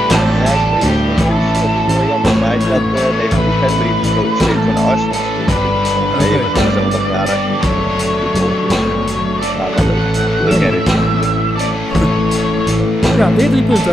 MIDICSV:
0, 0, Header, 1, 6, 480
1, 0, Start_track
1, 0, Tempo, 717703
1, 791, Time_signature, 6, 3, 24, 8
1, 9307, End_track
2, 0, Start_track
2, 0, Title_t, "Lead electric guitar"
2, 0, Program_c, 0, 29
2, 79, Note_on_c, 0, 69, 76
2, 583, Note_off_c, 0, 69, 0
2, 586, Note_on_c, 0, 67, 71
2, 793, Note_off_c, 0, 67, 0
2, 818, Note_on_c, 0, 69, 77
2, 1514, Note_on_c, 0, 73, 81
2, 1544, Note_off_c, 0, 69, 0
2, 2241, Note_off_c, 0, 73, 0
2, 2244, Note_on_c, 0, 71, 82
2, 2958, Note_on_c, 0, 69, 78
2, 2977, Note_off_c, 0, 71, 0
2, 3406, Note_off_c, 0, 69, 0
2, 3445, Note_on_c, 0, 69, 76
2, 3663, Note_on_c, 0, 71, 89
2, 3683, Note_off_c, 0, 69, 0
2, 4358, Note_off_c, 0, 71, 0
2, 4377, Note_on_c, 0, 74, 94
2, 5089, Note_off_c, 0, 74, 0
2, 5092, Note_on_c, 0, 73, 86
2, 5797, Note_off_c, 0, 73, 0
2, 5805, Note_on_c, 0, 73, 87
2, 6269, Note_off_c, 0, 73, 0
2, 6272, Note_on_c, 0, 74, 81
2, 6342, Note_off_c, 0, 74, 0
2, 6512, Note_on_c, 0, 78, 93
2, 7000, Note_on_c, 0, 76, 101
2, 7026, Note_off_c, 0, 78, 0
2, 7727, Note_off_c, 0, 76, 0
2, 7730, Note_on_c, 0, 74, 79
2, 7797, Note_off_c, 0, 74, 0
2, 7966, Note_on_c, 0, 73, 87
2, 8492, Note_off_c, 0, 73, 0
2, 9169, Note_on_c, 0, 69, 75
2, 9237, Note_off_c, 0, 69, 0
2, 9307, End_track
3, 0, Start_track
3, 0, Title_t, "Overdriven electric guitar"
3, 0, Program_c, 1, 29
3, 64, Note_on_c, 1, 67, 72
3, 65, Note_on_c, 1, 62, 68
3, 67, Note_on_c, 1, 55, 70
3, 70, Note_on_c, 1, 50, 62
3, 300, Note_off_c, 1, 50, 0
3, 304, Note_off_c, 1, 55, 0
3, 304, Note_off_c, 1, 62, 0
3, 308, Note_off_c, 1, 67, 0
3, 308, Note_on_c, 1, 50, 65
3, 312, Note_on_c, 1, 55, 78
3, 312, Note_on_c, 1, 62, 69
3, 317, Note_on_c, 1, 67, 73
3, 541, Note_off_c, 1, 67, 0
3, 542, Note_off_c, 1, 62, 0
3, 545, Note_off_c, 1, 55, 0
3, 549, Note_off_c, 1, 50, 0
3, 549, Note_on_c, 1, 67, 80
3, 550, Note_on_c, 1, 62, 74
3, 553, Note_on_c, 1, 55, 63
3, 557, Note_on_c, 1, 50, 68
3, 787, Note_on_c, 1, 45, 77
3, 790, Note_off_c, 1, 62, 0
3, 790, Note_off_c, 1, 67, 0
3, 792, Note_off_c, 1, 55, 0
3, 793, Note_off_c, 1, 50, 0
3, 795, Note_on_c, 1, 57, 81
3, 796, Note_on_c, 1, 52, 76
3, 799, Note_on_c, 1, 61, 89
3, 806, Note_on_c, 1, 64, 89
3, 1967, Note_off_c, 1, 64, 0
3, 1972, Note_off_c, 1, 45, 0
3, 1975, Note_on_c, 1, 64, 75
3, 1976, Note_off_c, 1, 52, 0
3, 1976, Note_off_c, 1, 57, 0
3, 1977, Note_off_c, 1, 61, 0
3, 1985, Note_on_c, 1, 61, 72
3, 1993, Note_on_c, 1, 57, 70
3, 1994, Note_on_c, 1, 52, 68
3, 2002, Note_on_c, 1, 45, 59
3, 2207, Note_off_c, 1, 64, 0
3, 2212, Note_off_c, 1, 45, 0
3, 2212, Note_off_c, 1, 61, 0
3, 2216, Note_off_c, 1, 52, 0
3, 2216, Note_off_c, 1, 57, 0
3, 2220, Note_on_c, 1, 45, 75
3, 2227, Note_on_c, 1, 52, 78
3, 2233, Note_on_c, 1, 57, 94
3, 2240, Note_on_c, 1, 61, 85
3, 2241, Note_on_c, 1, 64, 80
3, 3407, Note_off_c, 1, 64, 0
3, 3409, Note_off_c, 1, 45, 0
3, 3411, Note_off_c, 1, 61, 0
3, 3412, Note_off_c, 1, 52, 0
3, 3415, Note_off_c, 1, 57, 0
3, 3415, Note_on_c, 1, 64, 83
3, 3419, Note_on_c, 1, 61, 76
3, 3424, Note_on_c, 1, 57, 67
3, 3432, Note_on_c, 1, 45, 65
3, 3432, Note_on_c, 1, 52, 72
3, 3647, Note_off_c, 1, 64, 0
3, 3648, Note_off_c, 1, 61, 0
3, 3651, Note_off_c, 1, 57, 0
3, 3655, Note_off_c, 1, 45, 0
3, 3655, Note_off_c, 1, 52, 0
3, 3657, Note_on_c, 1, 43, 78
3, 3665, Note_on_c, 1, 50, 81
3, 3669, Note_on_c, 1, 55, 80
3, 3673, Note_on_c, 1, 59, 82
3, 3678, Note_on_c, 1, 62, 96
3, 3681, Note_on_c, 1, 67, 93
3, 4848, Note_off_c, 1, 43, 0
3, 4849, Note_off_c, 1, 67, 0
3, 4852, Note_off_c, 1, 50, 0
3, 4854, Note_off_c, 1, 55, 0
3, 4855, Note_off_c, 1, 62, 0
3, 4856, Note_off_c, 1, 59, 0
3, 4857, Note_on_c, 1, 67, 90
3, 4863, Note_on_c, 1, 62, 71
3, 4867, Note_on_c, 1, 59, 64
3, 4869, Note_on_c, 1, 55, 78
3, 4875, Note_on_c, 1, 50, 68
3, 4878, Note_on_c, 1, 43, 60
3, 5088, Note_off_c, 1, 67, 0
3, 5091, Note_off_c, 1, 62, 0
3, 5092, Note_off_c, 1, 55, 0
3, 5093, Note_off_c, 1, 59, 0
3, 5095, Note_on_c, 1, 54, 86
3, 5097, Note_off_c, 1, 50, 0
3, 5098, Note_off_c, 1, 43, 0
3, 5104, Note_on_c, 1, 57, 77
3, 5107, Note_on_c, 1, 62, 82
3, 5118, Note_on_c, 1, 69, 88
3, 6288, Note_off_c, 1, 54, 0
3, 6291, Note_off_c, 1, 69, 0
3, 6292, Note_off_c, 1, 62, 0
3, 6294, Note_on_c, 1, 69, 72
3, 6300, Note_on_c, 1, 62, 70
3, 6305, Note_off_c, 1, 57, 0
3, 6308, Note_on_c, 1, 57, 60
3, 6314, Note_on_c, 1, 54, 68
3, 6530, Note_off_c, 1, 62, 0
3, 6537, Note_off_c, 1, 54, 0
3, 6544, Note_on_c, 1, 45, 81
3, 6548, Note_on_c, 1, 52, 81
3, 6551, Note_off_c, 1, 57, 0
3, 6554, Note_on_c, 1, 57, 81
3, 6559, Note_on_c, 1, 61, 93
3, 6562, Note_off_c, 1, 69, 0
3, 6564, Note_on_c, 1, 69, 91
3, 7733, Note_off_c, 1, 45, 0
3, 7734, Note_off_c, 1, 69, 0
3, 7736, Note_off_c, 1, 52, 0
3, 7738, Note_off_c, 1, 57, 0
3, 7741, Note_off_c, 1, 61, 0
3, 7742, Note_on_c, 1, 69, 82
3, 7750, Note_on_c, 1, 61, 78
3, 7755, Note_on_c, 1, 57, 68
3, 7762, Note_on_c, 1, 52, 64
3, 7764, Note_on_c, 1, 45, 65
3, 7972, Note_off_c, 1, 69, 0
3, 7974, Note_off_c, 1, 45, 0
3, 7976, Note_off_c, 1, 61, 0
3, 7978, Note_off_c, 1, 57, 0
3, 7979, Note_off_c, 1, 52, 0
3, 7982, Note_on_c, 1, 45, 81
3, 7987, Note_on_c, 1, 52, 85
3, 7994, Note_on_c, 1, 57, 83
3, 7996, Note_on_c, 1, 61, 98
3, 8000, Note_on_c, 1, 69, 85
3, 9173, Note_off_c, 1, 69, 0
3, 9174, Note_off_c, 1, 45, 0
3, 9177, Note_off_c, 1, 52, 0
3, 9179, Note_off_c, 1, 61, 0
3, 9180, Note_off_c, 1, 57, 0
3, 9181, Note_on_c, 1, 69, 77
3, 9188, Note_on_c, 1, 61, 74
3, 9195, Note_on_c, 1, 57, 66
3, 9201, Note_on_c, 1, 52, 69
3, 9206, Note_on_c, 1, 45, 70
3, 9307, Note_off_c, 1, 45, 0
3, 9307, Note_off_c, 1, 52, 0
3, 9307, Note_off_c, 1, 57, 0
3, 9307, Note_off_c, 1, 61, 0
3, 9307, Note_off_c, 1, 69, 0
3, 9307, End_track
4, 0, Start_track
4, 0, Title_t, "Tanpura"
4, 0, Program_c, 2, 104
4, 0, Note_on_c, 2, 45, 59
4, 0, Note_on_c, 2, 52, 59
4, 0, Note_on_c, 2, 57, 64
4, 116, Note_off_c, 2, 57, 0
4, 116, Note_on_c, 2, 57, 62
4, 519, Note_off_c, 2, 45, 0
4, 522, Note_on_c, 2, 45, 60
4, 4036, Note_off_c, 2, 52, 0
4, 4197, Note_off_c, 2, 57, 0
4, 5304, Note_off_c, 2, 45, 0
4, 9307, End_track
5, 0, Start_track
5, 0, Title_t, "Picked electric bass"
5, 0, Program_c, 3, 34
5, 71, Note_on_c, 3, 33, 110
5, 495, Note_off_c, 3, 33, 0
5, 555, Note_on_c, 3, 38, 83
5, 765, Note_off_c, 3, 38, 0
5, 786, Note_on_c, 3, 33, 88
5, 1212, Note_off_c, 3, 33, 0
5, 1256, Note_on_c, 3, 33, 76
5, 1368, Note_off_c, 3, 33, 0
5, 1501, Note_on_c, 3, 33, 90
5, 2140, Note_off_c, 3, 33, 0
5, 2219, Note_on_c, 3, 33, 92
5, 2647, Note_off_c, 3, 33, 0
5, 2697, Note_on_c, 3, 33, 70
5, 2808, Note_off_c, 3, 33, 0
5, 2948, Note_on_c, 3, 33, 84
5, 3584, Note_off_c, 3, 33, 0
5, 3665, Note_on_c, 3, 31, 92
5, 4090, Note_off_c, 3, 31, 0
5, 4145, Note_on_c, 3, 31, 71
5, 4252, Note_off_c, 3, 31, 0
5, 4385, Note_on_c, 3, 31, 85
5, 5023, Note_off_c, 3, 31, 0
5, 5104, Note_on_c, 3, 30, 85
5, 5530, Note_off_c, 3, 30, 0
5, 5581, Note_on_c, 3, 30, 77
5, 5690, Note_off_c, 3, 30, 0
5, 5818, Note_on_c, 3, 30, 83
5, 6459, Note_off_c, 3, 30, 0
5, 6544, Note_on_c, 3, 33, 80
5, 6971, Note_off_c, 3, 33, 0
5, 7028, Note_on_c, 3, 33, 73
5, 7135, Note_off_c, 3, 33, 0
5, 7266, Note_on_c, 3, 33, 84
5, 7905, Note_off_c, 3, 33, 0
5, 7995, Note_on_c, 3, 33, 85
5, 8418, Note_off_c, 3, 33, 0
5, 8471, Note_on_c, 3, 33, 76
5, 8577, Note_off_c, 3, 33, 0
5, 8712, Note_on_c, 3, 33, 83
5, 9307, Note_off_c, 3, 33, 0
5, 9307, End_track
6, 0, Start_track
6, 0, Title_t, "Drums"
6, 65, Note_on_c, 9, 42, 101
6, 73, Note_on_c, 9, 38, 120
6, 132, Note_off_c, 9, 42, 0
6, 140, Note_off_c, 9, 38, 0
6, 308, Note_on_c, 9, 42, 64
6, 375, Note_off_c, 9, 42, 0
6, 543, Note_on_c, 9, 42, 70
6, 610, Note_off_c, 9, 42, 0
6, 788, Note_on_c, 9, 36, 103
6, 789, Note_on_c, 9, 42, 76
6, 854, Note_off_c, 9, 36, 0
6, 855, Note_off_c, 9, 42, 0
6, 1033, Note_on_c, 9, 42, 65
6, 1100, Note_off_c, 9, 42, 0
6, 1265, Note_on_c, 9, 42, 56
6, 1332, Note_off_c, 9, 42, 0
6, 1502, Note_on_c, 9, 42, 77
6, 1503, Note_on_c, 9, 36, 81
6, 1510, Note_on_c, 9, 38, 112
6, 1569, Note_off_c, 9, 42, 0
6, 1570, Note_off_c, 9, 36, 0
6, 1577, Note_off_c, 9, 38, 0
6, 1741, Note_on_c, 9, 42, 51
6, 1808, Note_off_c, 9, 42, 0
6, 1986, Note_on_c, 9, 42, 53
6, 2053, Note_off_c, 9, 42, 0
6, 2213, Note_on_c, 9, 42, 69
6, 2222, Note_on_c, 9, 36, 92
6, 2280, Note_off_c, 9, 42, 0
6, 2289, Note_off_c, 9, 36, 0
6, 2464, Note_on_c, 9, 42, 58
6, 2531, Note_off_c, 9, 42, 0
6, 2700, Note_on_c, 9, 42, 57
6, 2767, Note_off_c, 9, 42, 0
6, 2941, Note_on_c, 9, 42, 81
6, 2945, Note_on_c, 9, 36, 76
6, 2949, Note_on_c, 9, 38, 106
6, 3008, Note_off_c, 9, 42, 0
6, 3012, Note_off_c, 9, 36, 0
6, 3016, Note_off_c, 9, 38, 0
6, 3187, Note_on_c, 9, 42, 52
6, 3254, Note_off_c, 9, 42, 0
6, 3432, Note_on_c, 9, 42, 56
6, 3498, Note_off_c, 9, 42, 0
6, 3666, Note_on_c, 9, 36, 88
6, 3667, Note_on_c, 9, 42, 75
6, 3733, Note_off_c, 9, 36, 0
6, 3734, Note_off_c, 9, 42, 0
6, 3911, Note_on_c, 9, 42, 61
6, 3978, Note_off_c, 9, 42, 0
6, 4146, Note_on_c, 9, 42, 60
6, 4213, Note_off_c, 9, 42, 0
6, 4383, Note_on_c, 9, 42, 87
6, 4384, Note_on_c, 9, 36, 82
6, 4391, Note_on_c, 9, 38, 110
6, 4450, Note_off_c, 9, 42, 0
6, 4451, Note_off_c, 9, 36, 0
6, 4458, Note_off_c, 9, 38, 0
6, 4623, Note_on_c, 9, 42, 56
6, 4689, Note_off_c, 9, 42, 0
6, 4857, Note_on_c, 9, 42, 62
6, 4924, Note_off_c, 9, 42, 0
6, 5099, Note_on_c, 9, 42, 69
6, 5102, Note_on_c, 9, 36, 102
6, 5166, Note_off_c, 9, 42, 0
6, 5169, Note_off_c, 9, 36, 0
6, 5344, Note_on_c, 9, 42, 66
6, 5411, Note_off_c, 9, 42, 0
6, 5586, Note_on_c, 9, 42, 61
6, 5653, Note_off_c, 9, 42, 0
6, 5819, Note_on_c, 9, 42, 83
6, 5827, Note_on_c, 9, 38, 101
6, 5886, Note_off_c, 9, 42, 0
6, 5894, Note_off_c, 9, 38, 0
6, 6069, Note_on_c, 9, 42, 56
6, 6136, Note_off_c, 9, 42, 0
6, 6303, Note_on_c, 9, 42, 59
6, 6370, Note_off_c, 9, 42, 0
6, 6537, Note_on_c, 9, 42, 69
6, 6544, Note_on_c, 9, 36, 96
6, 6604, Note_off_c, 9, 42, 0
6, 6611, Note_off_c, 9, 36, 0
6, 6782, Note_on_c, 9, 42, 57
6, 6848, Note_off_c, 9, 42, 0
6, 7028, Note_on_c, 9, 42, 59
6, 7095, Note_off_c, 9, 42, 0
6, 7264, Note_on_c, 9, 42, 78
6, 7267, Note_on_c, 9, 36, 76
6, 7272, Note_on_c, 9, 38, 106
6, 7331, Note_off_c, 9, 42, 0
6, 7334, Note_off_c, 9, 36, 0
6, 7339, Note_off_c, 9, 38, 0
6, 7507, Note_on_c, 9, 42, 53
6, 7574, Note_off_c, 9, 42, 0
6, 7752, Note_on_c, 9, 42, 57
6, 7819, Note_off_c, 9, 42, 0
6, 7991, Note_on_c, 9, 42, 70
6, 7992, Note_on_c, 9, 36, 96
6, 8058, Note_off_c, 9, 36, 0
6, 8058, Note_off_c, 9, 42, 0
6, 8234, Note_on_c, 9, 42, 65
6, 8301, Note_off_c, 9, 42, 0
6, 8474, Note_on_c, 9, 42, 59
6, 8541, Note_off_c, 9, 42, 0
6, 8711, Note_on_c, 9, 42, 91
6, 8713, Note_on_c, 9, 36, 78
6, 8719, Note_on_c, 9, 38, 110
6, 8778, Note_off_c, 9, 42, 0
6, 8780, Note_off_c, 9, 36, 0
6, 8786, Note_off_c, 9, 38, 0
6, 8955, Note_on_c, 9, 42, 57
6, 9022, Note_off_c, 9, 42, 0
6, 9199, Note_on_c, 9, 42, 63
6, 9265, Note_off_c, 9, 42, 0
6, 9307, End_track
0, 0, End_of_file